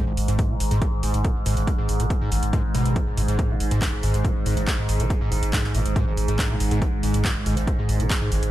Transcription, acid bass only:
0.07 G#1
0.28 G#2
0.50 A#2
0.71 G#2
0.82 G#1
1.03 G#2
1.25 A#2
1.46 G#2
1.57 G#1
1.78 G#2
2.00 A#2
2.21 G#2
2.32 G#1
2.53 G#2
2.75 B2
2.96 G#3
3.17 G#2
3.28 G#2
3.50 A#2
3.71 G#2
3.82 G#1
4.03 G#2
4.25 A#2
4.46 G#2
4.57 G#1
4.78 G#2
5.00 A#2
5.21 G#2
5.32 G#1
5.53 G#2
5.75 A#2
5.96 G#2
6.07 G#1
6.28 G#2
6.50 A#2
6.71 G#2
6.82 G#1
7.03 G#2
7.25 A#2
7.46 G#2
7.57 G#1
7.78 G#2
8.00 A#2
8.21 G#2
8.32 G#1

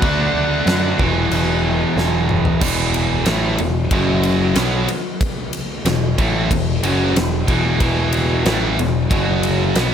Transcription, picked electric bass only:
0.02 D2
0.34 D2
0.66 F#2
0.99 E1
1.31 E1
1.96 E1
2.61 E1
3.26 A1
3.59 E1
3.91 F#1
4.56 B1
5.85 E1
6.18 A1
6.51 E1
6.83 F#1
7.16 E1
7.48 E1
7.80 E1
8.45 A1
8.78 E1
9.11 F#1
9.75 B1

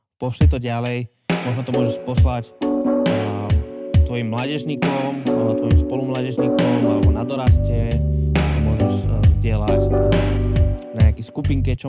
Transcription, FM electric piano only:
1.73 B3 D4 F#4 A4 C#5
2.61 B3 D4 F#4 A4 C#5
2.84 B3 D4 F#4 A4 C#5
5.25 B3 D4 F#4 A4 C#5
6.38 B3 D4 F#4 A4 C#5
6.81 B3 D4 F#4 G4 D5
8.79 B3 D4 F#4 G4 D5
9.67 B3 D4 F#4 G4 D5
9.90 B3 D4 F#4 G4 D5

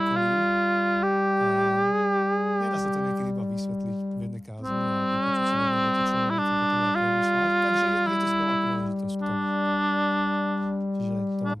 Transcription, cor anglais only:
Already playing: E4
0.16 F4
1.03 G4
1.88 G#4
2.10 G4
2.35 G#4
2.58 G4
4.61 C4
5.20 C#4
5.36 C4
5.53 C#4
5.69 C4
6.30 E4
6.39 D4
6.95 F4
8.07 E4
9.22 D4
11.46 D4

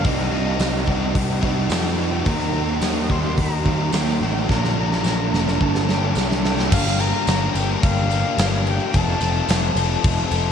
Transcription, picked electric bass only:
0.05 C2
0.31 C2
0.59 C2
0.88 C2
1.15 C2
1.70 F2
2.26 D#2
2.53 D#2
2.81 D#2
3.10 D#2
3.38 D#2
3.66 D#2
3.93 D#2
4.21 A1
4.49 A#1
4.76 A#1
5.04 A#1
5.32 F1
5.61 G1
6.16 C2
6.72 G1
7.28 G1
7.55 G1
7.83 G1
8.38 G1
8.94 F1
9.21 F1
9.49 F1
9.76 F1
10.04 F1
10.32 F1

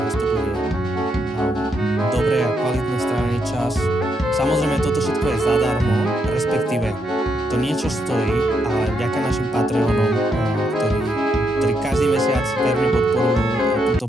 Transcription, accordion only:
0.35 A3 C#4 F#4 A4
0.53 A3 C#4 F#4 A4
0.95 A3 C#4 F#4 A4
1.37 A3 C#4 F#4 A4
1.54 A3 C#4 F#4 A4
1.98 G#3 C4 D#4 G#4
2.38 G#3 C4 D#4 G#4
2.56 G#3 C4 D#4 G#4
2.98 G#3 C#4 E4 G#4
3.40 G#3 C#4 E4 G#4
3.57 G#3 C#4 E4 G#4
4.00 A3 C#4 F#4 A4
4.41 A3 C#4 F#4 A4
4.59 A3 C#4 F#4 A4
5.03 A3 C#4 F#4 A4
5.44 A3 C#4 F#4 A4
5.62 A3 C#4 F#4 A4
6.05 G#3 C4 D#4 G#4
6.47 G#3 C4 D#4 G#4
6.64 G#3 C4 D#4 G#4
7.08 A3 C#4 F#4 A4
7.49 A3 C#4 F#4 A4
7.67 A3 C#4 F#4 A4
8.09 A3 C#4 F#4 A4
8.50 A3 C#4 F#4 A4
8.68 A3 C#4 F#4 A4
9.12 A3 C#4 F#4 A4
9.52 A3 C#4 F#4 A4
9.71 A3 C#4 F#4 A4
10.14 G#3 C4 D#4 G#4
10.55 G#3 C4 D#4 G#4
10.72 G#3 C4 D#4 G#4
11.14 G#3 C#4 E4 G#4
11.55 G#3 C#4 E4 G#4
11.73 G#3 C#4 E4 G#4
12.15 A3 C#4 F#4 A4
12.57 A3 C#4 F#4 A4
12.75 A3 C#4 F#4 A4
13.18 A3 C#4 F#4 A4
13.58 A3 C#4 F#4 A4
13.75 A3 C#4 F#4 A4

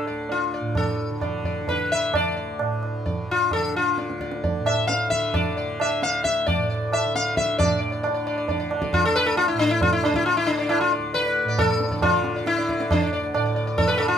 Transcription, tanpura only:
Already playing: A2 D3
0.10 D2
0.61 A2
1.11 D3
1.61 D3
2.10 D2
2.60 A2
3.10 D3
3.59 D3
4.10 D2
4.60 A2
5.08 D3
5.57 D3
6.07 D2
6.56 A2
7.06 D3
7.59 A2
8.10 D3
8.56 D3
9.04 D2
9.54 A2
10.01 D3
10.50 D3
10.99 D2
11.45 A2
11.93 D3
12.40 D3
12.88 D2
13.35 A2
13.83 D3

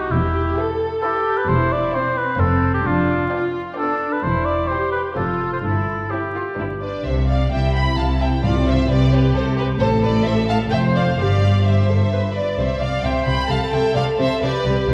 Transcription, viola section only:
0.10 G4
0.55 A4
1.01 G4
1.48 E4
1.92 C4
2.38 C4
2.84 D4
3.30 F4
3.76 D4
4.22 E4
4.69 G4
5.15 F4
5.63 E4
6.10 E4
6.34 F4
6.58 E4
6.81 D4
7.51 E4
8.43 F4
8.88 G4
9.80 A4
10.72 C5
11.18 G4
11.65 G4
11.88 A4
12.12 B4
12.35 D5
13.05 C5
13.51 A4
14.42 G4
14.88 F4

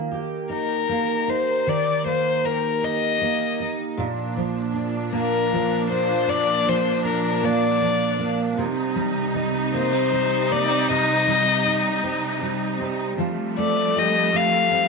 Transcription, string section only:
3.97 A#2 F3 D4
8.58 C3 G3 D#4
13.19 F3 G3 A3

